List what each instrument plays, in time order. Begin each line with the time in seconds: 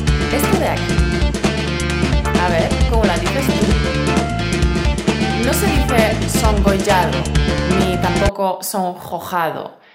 0.00 fingered electric bass D2
0.07 overdriven electric guitar D3, kick, closed hi-hat, ride
0.20 snare, closed hi-hat
0.30 fingered electric bass D2, ride
0.43 overdriven electric guitar C3, horn section A3 D4 F4 A4, snare, closed hi-hat
0.52 snare, clap, closed hi-hat, ride
0.65 fingered electric bass A1, closed hi-hat, ride
0.76 overdriven electric guitar F3, ride
0.89 fingered electric bass D2, snare, closed hi-hat
0.98 kick, closed hi-hat, ride
1.12 snare, closed hi-hat
1.21 fingered electric bass D2, overdriven electric guitar D4, kick, ride
1.34 muted fingered electric bass stroke, snare, closed hi-hat
1.44 fingered electric bass D2, overdriven electric guitar A3, snare, clap, closed hi-hat, ride
1.57 overdriven electric guitar A3, snare, closed hi-hat
1.67 overdriven electric guitar F3, ride
1.80 fingered electric bass D2, closed hi-hat
1.89 closed hi-hat, ride
2.02 overdriven electric guitar C3, snare, closed hi-hat
2.12 fingered electric bass D2, overdriven electric guitar D4, kick, ride
2.25 horn section A3 D4 F4 A4, closed hi-hat
2.35 overdriven electric guitar A3, snare, clap, closed hi-hat, ride
2.48 fingered electric bass A1, snare, closed hi-hat
2.58 snare, ride
2.71 fingered electric bass D2, overdriven electric guitar C4, snare, closed hi-hat
2.80 overdriven electric guitar C4, kick, closed hi-hat, ride
2.94 kick, closed hi-hat
3.03 fingered electric bass A1, overdriven electric guitar F3, snare, ride
3.16 snare, closed hi-hat
3.26 fingered electric bass D2, overdriven electric guitar G3, clap, closed hi-hat, ride
3.39 overdriven electric guitar C3, closed hi-hat
3.49 overdriven electric guitar D4, snare, ride
3.55 snare, ride
3.61 fingered electric bass D2, snare, closed hi-hat, ride
3.67 snare, ride
3.71 overdriven electric guitar D3, kick, closed hi-hat, ride
3.84 soft synth lead C5, snare, closed hi-hat
3.94 fingered electric bass D2, soft synth lead C5, ride
4.07 overdriven electric guitar C3, horn section A3 D4 F4 A4, soft synth lead F5, snare, closed hi-hat
4.16 snare, clap, closed hi-hat, ride
4.29 fingered electric bass A1, closed hi-hat, ride, high conga
4.39 overdriven electric guitar F3, ride, low conga
4.52 fingered electric bass D2, snare, closed hi-hat
4.62 kick, closed hi-hat, ride
4.75 snare, closed hi-hat
4.85 fingered electric bass D2, overdriven electric guitar D4, kick, ride
4.98 snare, closed hi-hat
5.08 fingered electric bass D2, overdriven electric guitar A3, snare, clap, closed hi-hat, ride
5.20 overdriven electric guitar A3, soft synth lead G5, snare, closed hi-hat, low conga
5.30 overdriven electric guitar F3, ride
5.43 fingered electric bass D2, closed hi-hat, high conga
5.52 closed hi-hat, ride
5.66 overdriven electric guitar C3, soft synth lead G5, snare, closed hi-hat
5.75 fingered electric bass D2, overdriven electric guitar D4, soft synth lead G5, kick, ride
5.89 horn section A3 D4 F4 A4, closed hi-hat
5.98 overdriven electric guitar A3, snare, clap, closed hi-hat, ride
6.11 fingered electric bass A1, snare, closed hi-hat, high conga
6.21 snare, ride, low conga
6.34 fingered electric bass D2, overdriven electric guitar C4, snare, closed hi-hat
6.44 overdriven electric guitar C4, kick, closed hi-hat, ride
6.57 kick, closed hi-hat
6.67 fingered electric bass D2, snare, ride
6.80 muted fingered electric bass stroke, snare, closed hi-hat
6.89 fingered electric bass D2, overdriven electric guitar A3, clap, closed hi-hat, ride
7.03 closed hi-hat
7.12 overdriven electric guitar F3, ride
7.25 fingered electric bass D2, closed hi-hat
7.35 overdriven electric guitar D3, kick, closed hi-hat, ride
7.48 soft synth lead C5, snare, closed hi-hat
7.58 fingered electric bass D2, soft synth lead C5, ride
7.70 overdriven electric guitar C3, horn section A3 D4 F4 A4, soft synth lead F5, snare, closed hi-hat
7.79 snare, clap, closed hi-hat, ride
7.93 fingered electric bass A1, closed hi-hat, ride, high conga
8.03 overdriven electric guitar F3, soft synth lead G5, ride, low conga
8.15 fingered electric bass D2, snare, closed hi-hat
8.25 kick, ride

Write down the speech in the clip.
esta de aquí. A ver, ¿cómo la dices tú? No se dice songollado, ni tampoco sonjojado,